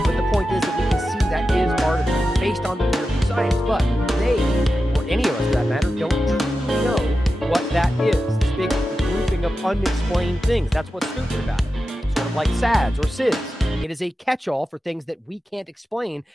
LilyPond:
<<
  \new Staff \with { instrumentName = "Analog synth lead" } { \time 4/4 \key g \lydian \tempo 4 = 104 a''8. gis''8. fis''16 a''16 gis''8 fis''4 bes''8~ | bes''8 r2. r8 | r1 | r1 |
r1 | r1 | }
  \new Staff \with { instrumentName = "Tine electric piano" } { \time 4/4 \key g \lydian <e' fis' a' b'>8 r8. <e' gis' a' b'>8 r8. <e' gis' a' cis''>8 r8 <f' g' bes' c''>8~ | <f' g' bes' c''>8 r16 <f' a' bes' c''>8 r8 <f' a' bes' d''>8 r8. <f' a' bes' d''>8 <cis' dis' gis' bis'>8~ | <cis' dis' gis' bis'>4 r16 <cis' dis' gis' bis'>8 r8. <cis' dis' gis' bis'>8 r8 <cis' dis' gis' bis'>8 | r8. <d' e' a' cis''>8 r8 <d' e' a' cis''>8 r8. <d' e' a' cis''>8 r8 |
r1 | r1 | }
  \new Staff \with { instrumentName = "Analog polysynth" } { \time 4/4 \key g \lydian r2 r8. <e cis' gis'>16 r8 <f d' bes'>8 | r2 r8. <f d' bes'>16 r8 <gis eis' bis'>8 | r2 r8. <gis eis' bis'>16 r8 <gis eis' bis'>8 | r2 r8. <a fis' cis''>16 r8 <a fis' cis''>8 |
r1 | r1 | }
  \new Staff \with { instrumentName = "Clean electric guitar" } { \time 4/4 \key g \lydian <a b e' gis'>16 r8 <a b e' a'>16 r16 <a b e' gis'>16 r8. <a b e' gis'>16 <a b e' gis'>16 r8. <bes c' f' a'>16 r16 | <bes c' f' a'>16 r8 <bes c' f' a'>16 r16 <bes c' f' a'>16 r8. <bes c' f' bes'>16 <bes c' f' a'>16 r8. <cis' dis' gis' bis'>16 <cis' dis' gis' cis''>16 | <cis' dis' gis' bis'>16 r8 <cis' dis' gis' cis''>16 r16 <cis' dis' gis' bis'>16 r8. <cis' dis' gis' bis'>16 <cis' dis' gis' bis'>16 r8. <cis' dis' gis' bis'>16 r16 | <d' e' a' cis''>16 r8 <d' e' a' cis''>16 r16 <d' e' a' cis''>16 r4 <d' e' a' cis''>16 r8. <d' e' a' cis''>16 <d' e' a' d''>16 |
r16 <a e' gis' b'>16 <a e' gis' b'>16 r8 <a e' gis' b'>16 <a e' gis' b'>16 r4. r16 <bes f' a' c''>16 r16 | r16 <bes f' a' c''>16 <bes f' a' d''>16 r8. <bes f' a' c''>16 <bes f' a' c''>16 <bes f' a' c''>16 r8 <bes f' a' c''>16 r8 <cis' dis' gis' bis'>16 <cis' dis' gis' cis''>16 | }
  \new Staff \with { instrumentName = "Analog synth bass" } { \clef bass \time 4/4 \key g \lydian fis,,8. a,,16 r16 fis,,16 fis,8 fis,,8 a,,8 b,,8 g,,8 | g,,8. a,,16 r16 g,,16 g,8 g,,8 a,,8 bes,,8 ais,,8~ | ais,,8. b,,16 r16 ais,,16 ais,8 gis,8 b,,8 cis,8 gis,,8 | b,,8. a,,16 r16 b,,16 b,8 r16 a,16 b,,16 a,,16 fis,,16 r16 fis,,16 e,,16 |
fis,,8 r16 fis,,16 a,,8 fis,,8 fis,,8 r8. e,,16 g,,16 f,,16 | g,,8 r16 g,,16 bes,,8 bes,,8 a,,8 r4 ais,,8 | }
  \new DrumStaff \with { instrumentName = "Drums" } \drummode { \time 4/4 <hh bd>8 <hh bd>8 <hc hh sn>8 <hh bd>8 <hh bd>8 <hh bd>8 <hc hh sn>8 hho8 | <hh bd>8 hh8 <hc hh sn>8 <hh bd>8 <hh bd>8 <hh bd>8 <hc hh sn>8 hho8 | <hh bd>8 <hh bd>8 <hc hh sn>8 <hh bd>8 <hh bd>8 <hh bd>8 <hc hh sn>8 hho8 | <hh bd>8 <hh bd>8 <hc hh sn>8 <hh bd>8 <hh bd>8 <hh bd>8 <hc hh sn>8 <hho bd>8 |
<hh bd>8 hh8 <hc hh sn>8 <hh bd>8 <hh bd>8 <hh bd>8 <hc hh sn>8 hh8 | <hh bd>8 hh8 <hc hh sn>8 <hh bd>8 <hh bd>8 <hh bd>8 <hc hh sn>8 <hh bd>8 | }
>>